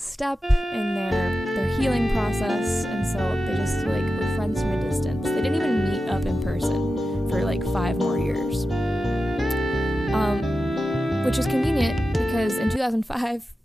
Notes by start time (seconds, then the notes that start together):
0.43 F4
1.11 F1 C3 A3 C4 F4 A4 F5
1.45 A3 C4 F4 A4
1.63 F1
1.80 G1 A3 C4 F4 G4 A4
2.14 A1 A3 C4 F4 A4
2.48 A3 C4 F4 A4
2.67 F1
2.83 A3 C4 F4 A4
3.01 A1
3.17 F1 A3 C4 F4 F#4 A4
3.52 F#1 C3 F#3 C4 D4 F#4 G4
3.59 A4
3.87 F#1 A4
4.21 F#1 C4 D4 F#4 A4
4.55 A1 C4 D4 F#4 A4
4.90 F#1 C4 D4 F#4 A4
5.24 C4 D4 F#4 A4, muted fingered electric bass stroke
5.43 F#2
5.59 C4 D4 F#4 A4
5.77 F#1
5.93 C4 D4 F#4 A4
6.11 F#1
6.27 E1 C4 D4 F#4 A4
6.46 F#1
6.62 G1 G2 D3 G3 A#3 D4 G4 A#4
6.96 A#3 D4 G4 A#4
7.14 G1
7.31 A1 A#3 D4 G4 A#4
7.65 A#1 A#3 D4 G4 A#4
8.00 A#3 D4 G4 A#4
8.18 G1
8.35 A#3 D4 G4 A#4
8.53 A#1
8.69 G1 A#3 D4 F4 G4 A#4
9.03 A#1 A#3 D4 G4 A#4
9.38 C2 C3 E3 C4 D4 E4 G4 A4
9.73 C2 C4 D4 E4 G4
10.07 C2 C4 D4 E4 G4
10.42 D2 C4 D4 E4 G4
10.76 C4 D4 E4 G4
10.94 C3
11.11 G2 C4 D4 E4 G4
11.29 C2
11.45 C4 D4 E4 G4, high tom
11.63 C2, mid tom
11.80 F1 C4 D4 E4 G4, mid tom
11.98 G1, floor tom
12.14 F1 A3 C4 F4 A4 F5, kick, closed hi-hat
12.48 A3 C4 F4 A4, closed hi-hat
12.66 F1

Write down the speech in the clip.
step in their their healing process, and so they just like were friends from a distance. They didn't even meet up in person for like five more years. Um, which is convenient because in 2005,